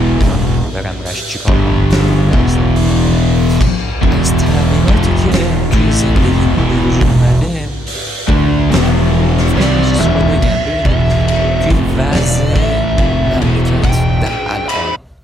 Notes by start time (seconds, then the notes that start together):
Already playing: E1 E2 B2 E3
0.21 E1 E2 B2, kick, open hi-hat
1.06 open hi-hat
1.48 G1 G2 D3 G3, kick
1.90 snare, open hi-hat
2.32 E1 E2 B2 E3, kick
2.76 open hi-hat
3.61 kick, crash
4.02 E1 E2 B2 E3, kick
4.46 open hi-hat
4.88 F1 F2 C3 F3, kick
5.30 E1 E2 B2, snare, open hi-hat
5.72 A1 A2 E3 A3, kick
6.15 F1 F2 C3 F3, kick, open hi-hat
6.57 E1 E2 B2 E3
7.01 E1 E2 B2, kick, open hi-hat
7.87 open hi-hat
8.28 D2 D3 A3 D4, kick
8.70 E1 E2 B2 E3, snare, open hi-hat
9.38 snare
9.56 C2 C3 G3 C4 D5, snare
9.99 E1 E2 B2 E3 E5, mid tom
10.21 floor tom
10.42 kick, crash
10.85 E1 E2 B2 E3 E5, kick, ride
11.09 snare
11.28 ride
11.70 F1 F2 C3 F3, kick, ride
12.12 E1 E2 B2 D5, snare, ride
12.54 A1 A2 E3 A3 E5, kick, ride
12.98 F1 F2 C3 F3, kick, ride
13.41 E1 E2 B2 E3, ride
13.83 E1 E2 B2 G5, kick, ride
14.26 ride
14.68 B5, ride